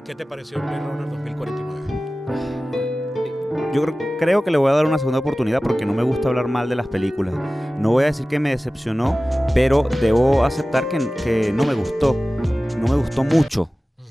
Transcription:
Already playing: felt piano A#2 A3 C4 D4, nylon-string guitar F4
0.55 felt piano D3 C#4
0.63 felt piano E4
0.67 felt piano F#5
1.46 nylon-string guitar F#4
1.89 nylon-string guitar G4
2.27 felt piano C3 B3 D4
2.33 felt piano E4
2.73 nylon-string guitar B4
3.15 nylon-string guitar A4
3.50 felt piano D#3
3.54 felt piano D4, nylon-string guitar G4
3.59 felt piano F4 G4
4.00 nylon-string guitar A#4
4.85 nylon-string guitar C5
5.27 nylon-string guitar A#4
5.62 felt piano A#2
5.66 felt piano A3 C4, nylon-string guitar A4
5.74 felt piano D4
6.12 nylon-string guitar G4
6.96 nylon-string guitar F#4
7.32 felt piano D3 C#4
7.40 felt piano E4
7.44 felt piano F#4
9.04 upright bass C2, felt piano C3 B3, woodwind section C3 B3 E4 D5, nylon-string guitar E4, kick, shaker
9.08 felt piano D4 E4
9.31 shaker
9.49 nylon-string guitar G4, kick, closed hi-hat, shaker
9.73 shaker
9.90 nylon-string guitar B4, snare, shaker
10.16 shaker
10.28 felt piano D#4
10.32 upright bass D#2, woodwind section F3 F4 G4, felt piano D4, nylon-string guitar A#4, kick, closed hi-hat, shaker
10.36 felt piano F4 G4
10.57 shaker
10.74 nylon-string guitar C5, shaker
11.00 shaker
11.16 upright bass D2, nylon-string guitar A#4, closed hi-hat, shaker
11.43 shaker
11.58 nylon-string guitar A4, shaker
11.63 snare
11.85 shaker
12.01 upright bass A1, nylon-string guitar G4, closed hi-hat, shaker
12.38 felt piano A#2 A3
12.44 upright bass A#1, woodwind section A#2 A4 C5 D5, felt piano D4, nylon-string guitar F4, kick, shaker
12.50 felt piano C5
12.69 shaker
12.87 kick, closed hi-hat, shaker
13.11 shaker
13.30 snare, shaker

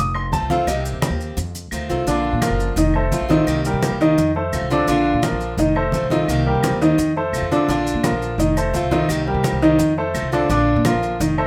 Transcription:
Already playing: upright bass F1, grand piano D#6
0.15 grand piano C6, high conga, claves
0.32 upright bass C2, steel-string acoustic guitar D#3 A3 C4 F4, grand piano A5, high conga, maracas
0.41 upright bass C2
0.50 steel-string acoustic guitar D#3 A3 C4 F4, grand piano F5, high conga, maracas
0.67 upright bass C2, steel-string acoustic guitar C3 D#3 A#3 C4 G4, grand piano D#5, high conga, claves, maracas
0.85 high conga, maracas
0.93 upright bass C3
1.02 steel-string acoustic guitar D#3 A#3 C4 G4, high conga, claves, maracas
1.10 upright bass D#2
1.20 maracas
1.37 upright bass F2, muted steel-string acoustic guitar stroke, high conga, maracas
1.55 high conga, maracas
1.71 upright bass D2, steel-string acoustic guitar D#3 A3 C4 F4, high conga, claves, maracas
1.89 upright bass C2, steel-string acoustic guitar D#3 A3 C4 F4, high conga, maracas
2.07 upright bass A#1, steel-string acoustic guitar D3 A#3 D4 F4, grand piano D3 D4 D5, high conga, maracas
2.25 high conga
2.33 upright bass A#2
2.42 steel-string acoustic guitar D3 A#3 D4 F4, grand piano F3 F4 A#4, high conga, claves, maracas
2.50 upright bass F#1
2.59 high conga, maracas
2.76 upright bass F1, grand piano D#3 D#4 D#5, muted steel-string acoustic guitar stroke, high conga, maracas
2.94 grand piano A3 A4 C5, high conga, claves
3.12 upright bass C2, steel-string acoustic guitar D#3 A3 C4 F4, high conga, maracas
3.20 upright bass A#1
3.29 steel-string acoustic guitar D#3 A3 C4 F4, grand piano D#3 D#4 D#5, high conga, maracas
3.46 upright bass C2, steel-string acoustic guitar C3 D#3 A#3 C4 G4, claves, maracas
3.65 grand piano G3 G4 A#4, high conga, maracas
3.73 upright bass C3
3.82 steel-string acoustic guitar D#3 A#3 C4 G4, high conga, claves, maracas
3.91 upright bass C2
4.01 grand piano D#3 D#4 D#5, maracas
4.18 upright bass F2, muted steel-string acoustic guitar stroke, high conga, maracas
4.35 grand piano A3 A4 C5, high conga
4.53 upright bass C2, steel-string acoustic guitar D#3 A3 C4 F4, high conga, claves, maracas
4.61 upright bass C2
4.70 grand piano D3 D4 D5, steel-string acoustic guitar D#3 A3 C4 F4, high conga, maracas
4.87 upright bass A#1, steel-string acoustic guitar D3 A#3 D4 F4, grand piano D3 D4 D5, high conga, maracas
5.06 high conga
5.14 upright bass A#2
5.23 steel-string acoustic guitar D3 A#3 D4 F4, grand piano F3 F4 A#4, high conga, claves, maracas
5.31 upright bass A#1
5.41 high conga, maracas
5.57 upright bass F1, grand piano D#3 D#4 D#5, muted steel-string acoustic guitar stroke, high conga, maracas
5.75 grand piano A3 A4 C5, high conga, claves
5.92 upright bass C2, steel-string acoustic guitar D#3 A3 C4 F4, high conga, maracas
6.02 upright bass C2
6.10 grand piano D#3 D#4 D#5, steel-string acoustic guitar D#3 A3 C4 F4, high conga, maracas
6.28 upright bass C2, steel-string acoustic guitar C3 D#3 A#3 C4 G4, high conga, claves, maracas
6.46 grand piano G3 G4 A#4, high conga
6.55 upright bass C3
6.63 steel-string acoustic guitar D#3 A#3 C4 G4, high conga, claves, maracas
6.71 upright bass D#2
6.81 grand piano D#3 D#4 D#5, maracas
6.98 upright bass F2, muted steel-string acoustic guitar stroke, high conga, maracas
7.16 grand piano A3 A4 C5, high conga
7.32 upright bass C2, steel-string acoustic guitar D#3 A3 C4 F4, high conga, claves, maracas
7.41 upright bass F2
7.51 grand piano D3 D4 D5, steel-string acoustic guitar D#3 A3 C4 F4, high conga, maracas
7.68 upright bass A#1, steel-string acoustic guitar D3 A#3 D4 F4, grand piano D3 D4 D5, high conga, maracas
7.87 high conga, maracas
7.94 upright bass A#2
8.03 steel-string acoustic guitar D3 A#3 D4 F4, grand piano F3 F4 A#4, high conga, claves, maracas
8.12 upright bass A#1
8.22 high conga, maracas
8.38 upright bass F1, grand piano D#3 D#4 D#5, muted steel-string acoustic guitar stroke, high conga, maracas
8.56 grand piano A3 A4 C5, high conga, claves, maracas
8.74 upright bass C2, steel-string acoustic guitar D#3 A3 C4 F4, high conga, maracas
8.82 upright bass C2
8.91 grand piano D#3 D#4 D#5, steel-string acoustic guitar D#3 A3 C4 F4, high conga, maracas
9.09 upright bass C2, steel-string acoustic guitar C3 D#3 A#3 C4 G4, high conga, claves, maracas
9.27 grand piano G3 G4 A#4, high conga
9.34 upright bass C3
9.43 steel-string acoustic guitar D#3 A#3 C4 G4, high conga, claves, maracas
9.53 upright bass C2
9.62 grand piano D#3 D#4 D#5, maracas
9.79 upright bass F2, muted steel-string acoustic guitar stroke, high conga, maracas
9.98 grand piano A3 A4 C5, high conga
10.14 upright bass C2, steel-string acoustic guitar D#3 A3 C4 F4, high conga, claves, maracas
10.22 upright bass C2
10.32 grand piano D3 D4 D5, steel-string acoustic guitar D#3 A3 C4 F4, high conga, maracas
10.49 upright bass A#1, steel-string acoustic guitar D3 A#3 D4 F4, grand piano D3 D4 D5, high conga, maracas
10.67 high conga
10.76 upright bass A#2
10.85 steel-string acoustic guitar D3 A#3 D4 F4, grand piano F3 F4 A#4, high conga, claves, maracas
10.93 upright bass A#1
11.03 high conga, maracas
11.20 upright bass F1, grand piano D#3 D#4 D#5, muted steel-string acoustic guitar stroke, high conga, maracas
11.38 grand piano A3 A4 C5, high conga, claves

